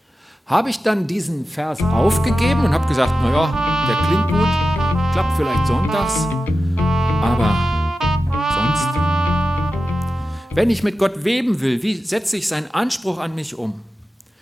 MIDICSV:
0, 0, Header, 1, 5, 480
1, 0, Start_track
1, 0, Tempo, 621762
1, 1400, Time_signature, 4, 2, 24, 8
1, 10014, End_track
2, 0, Start_track
2, 0, Title_t, "Trombone"
2, 0, Program_c, 0, 57
2, 1395, Note_on_c, 0, 57, 83
2, 1732, Note_off_c, 0, 57, 0
2, 1763, Note_on_c, 0, 58, 83
2, 2121, Note_on_c, 0, 60, 97
2, 2133, Note_off_c, 0, 58, 0
2, 2718, Note_off_c, 0, 60, 0
2, 2723, Note_on_c, 0, 62, 103
2, 3289, Note_off_c, 0, 62, 0
2, 3333, Note_on_c, 0, 63, 108
2, 3661, Note_off_c, 0, 63, 0
2, 3687, Note_on_c, 0, 62, 94
2, 3795, Note_off_c, 0, 62, 0
2, 3818, Note_on_c, 0, 60, 99
2, 4143, Note_off_c, 0, 60, 0
2, 4183, Note_on_c, 0, 60, 93
2, 4505, Note_off_c, 0, 60, 0
2, 4538, Note_on_c, 0, 57, 87
2, 4976, Note_off_c, 0, 57, 0
2, 5232, Note_on_c, 0, 57, 100
2, 5682, Note_off_c, 0, 57, 0
2, 5708, Note_on_c, 0, 65, 103
2, 6160, Note_off_c, 0, 65, 0
2, 6178, Note_on_c, 0, 63, 93
2, 6290, Note_off_c, 0, 63, 0
2, 6414, Note_on_c, 0, 62, 107
2, 6873, Note_off_c, 0, 62, 0
2, 6891, Note_on_c, 0, 62, 93
2, 7472, Note_off_c, 0, 62, 0
2, 7500, Note_on_c, 0, 60, 85
2, 8197, Note_off_c, 0, 60, 0
2, 10014, End_track
3, 0, Start_track
3, 0, Title_t, "Clean electric guitar"
3, 0, Program_c, 1, 27
3, 1387, Note_on_c, 1, 53, 85
3, 1561, Note_off_c, 1, 53, 0
3, 1635, Note_on_c, 1, 51, 68
3, 1722, Note_off_c, 1, 51, 0
3, 1760, Note_on_c, 1, 55, 68
3, 1845, Note_off_c, 1, 55, 0
3, 1883, Note_on_c, 1, 53, 74
3, 2051, Note_off_c, 1, 53, 0
3, 2597, Note_on_c, 1, 50, 76
3, 2768, Note_off_c, 1, 50, 0
3, 2835, Note_on_c, 1, 51, 71
3, 2921, Note_off_c, 1, 51, 0
3, 2957, Note_on_c, 1, 48, 69
3, 3042, Note_off_c, 1, 48, 0
3, 3078, Note_on_c, 1, 51, 74
3, 3248, Note_off_c, 1, 51, 0
3, 3313, Note_on_c, 1, 53, 89
3, 3485, Note_off_c, 1, 53, 0
3, 3560, Note_on_c, 1, 51, 70
3, 3644, Note_off_c, 1, 51, 0
3, 3674, Note_on_c, 1, 55, 72
3, 3760, Note_off_c, 1, 55, 0
3, 3792, Note_on_c, 1, 53, 69
3, 3964, Note_off_c, 1, 53, 0
3, 4276, Note_on_c, 1, 51, 85
3, 4446, Note_off_c, 1, 51, 0
3, 4517, Note_on_c, 1, 50, 77
3, 4686, Note_off_c, 1, 50, 0
3, 4753, Note_on_c, 1, 51, 80
3, 4839, Note_off_c, 1, 51, 0
3, 4877, Note_on_c, 1, 48, 69
3, 4961, Note_off_c, 1, 48, 0
3, 4999, Note_on_c, 1, 51, 73
3, 5167, Note_off_c, 1, 51, 0
3, 5241, Note_on_c, 1, 53, 84
3, 5409, Note_off_c, 1, 53, 0
3, 5478, Note_on_c, 1, 51, 77
3, 5562, Note_off_c, 1, 51, 0
3, 5598, Note_on_c, 1, 55, 71
3, 5681, Note_off_c, 1, 55, 0
3, 5720, Note_on_c, 1, 53, 74
3, 5888, Note_off_c, 1, 53, 0
3, 6195, Note_on_c, 1, 51, 84
3, 6364, Note_off_c, 1, 51, 0
3, 6438, Note_on_c, 1, 50, 76
3, 6607, Note_off_c, 1, 50, 0
3, 6679, Note_on_c, 1, 51, 77
3, 6762, Note_off_c, 1, 51, 0
3, 6801, Note_on_c, 1, 48, 63
3, 6883, Note_off_c, 1, 48, 0
3, 6915, Note_on_c, 1, 51, 72
3, 7084, Note_off_c, 1, 51, 0
3, 7156, Note_on_c, 1, 53, 79
3, 7325, Note_off_c, 1, 53, 0
3, 7394, Note_on_c, 1, 51, 70
3, 7479, Note_off_c, 1, 51, 0
3, 7514, Note_on_c, 1, 55, 68
3, 7599, Note_off_c, 1, 55, 0
3, 7636, Note_on_c, 1, 53, 77
3, 7805, Note_off_c, 1, 53, 0
3, 8116, Note_on_c, 1, 51, 82
3, 8285, Note_off_c, 1, 51, 0
3, 8350, Note_on_c, 1, 50, 69
3, 8522, Note_off_c, 1, 50, 0
3, 8590, Note_on_c, 1, 51, 71
3, 8677, Note_off_c, 1, 51, 0
3, 8713, Note_on_c, 1, 48, 62
3, 8799, Note_off_c, 1, 48, 0
3, 8823, Note_on_c, 1, 51, 72
3, 8997, Note_off_c, 1, 51, 0
3, 10014, End_track
4, 0, Start_track
4, 0, Title_t, "Fingered electric bass"
4, 0, Program_c, 2, 33
4, 1397, Note_on_c, 2, 29, 89
4, 1735, Note_off_c, 2, 29, 0
4, 1761, Note_on_c, 2, 29, 92
4, 2097, Note_off_c, 2, 29, 0
4, 2124, Note_on_c, 2, 39, 78
4, 2234, Note_off_c, 2, 39, 0
4, 2357, Note_on_c, 2, 29, 87
4, 2582, Note_off_c, 2, 29, 0
4, 2723, Note_on_c, 2, 33, 78
4, 2946, Note_off_c, 2, 33, 0
4, 3086, Note_on_c, 2, 41, 83
4, 3307, Note_off_c, 2, 41, 0
4, 3332, Note_on_c, 2, 29, 89
4, 3662, Note_off_c, 2, 29, 0
4, 3688, Note_on_c, 2, 29, 87
4, 4019, Note_off_c, 2, 29, 0
4, 4046, Note_on_c, 2, 39, 81
4, 4154, Note_off_c, 2, 39, 0
4, 4283, Note_on_c, 2, 29, 92
4, 4504, Note_off_c, 2, 29, 0
4, 4642, Note_on_c, 2, 33, 78
4, 4864, Note_off_c, 2, 33, 0
4, 5001, Note_on_c, 2, 41, 86
4, 5222, Note_off_c, 2, 41, 0
4, 5243, Note_on_c, 2, 29, 94
4, 5576, Note_off_c, 2, 29, 0
4, 5602, Note_on_c, 2, 29, 86
4, 5935, Note_off_c, 2, 29, 0
4, 5961, Note_on_c, 2, 39, 83
4, 6070, Note_off_c, 2, 39, 0
4, 6205, Note_on_c, 2, 29, 88
4, 6424, Note_off_c, 2, 29, 0
4, 6563, Note_on_c, 2, 33, 79
4, 6783, Note_off_c, 2, 33, 0
4, 6924, Note_on_c, 2, 41, 85
4, 7144, Note_off_c, 2, 41, 0
4, 7164, Note_on_c, 2, 29, 88
4, 7496, Note_off_c, 2, 29, 0
4, 7516, Note_on_c, 2, 29, 87
4, 7851, Note_off_c, 2, 29, 0
4, 7871, Note_on_c, 2, 39, 76
4, 7985, Note_off_c, 2, 39, 0
4, 8116, Note_on_c, 2, 29, 89
4, 8340, Note_off_c, 2, 29, 0
4, 8476, Note_on_c, 2, 33, 77
4, 8700, Note_off_c, 2, 33, 0
4, 8836, Note_on_c, 2, 41, 81
4, 9061, Note_off_c, 2, 41, 0
4, 10014, End_track
5, 0, Start_track
5, 0, Title_t, "Muted clean electric guitar strokes"
5, 2360, Note_on_c, 9, 29, 86
5, 2437, Note_off_c, 9, 29, 0
5, 10014, End_track
0, 0, End_of_file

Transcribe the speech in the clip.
Habe ich dann diesen Vers aufgegeben und habe gesagt, naja, der klingt gut, klappt vielleicht sonntags, aber sonst? Wenn ich mit Gott weben will, wie setze ich seinen Anspruch an mich um?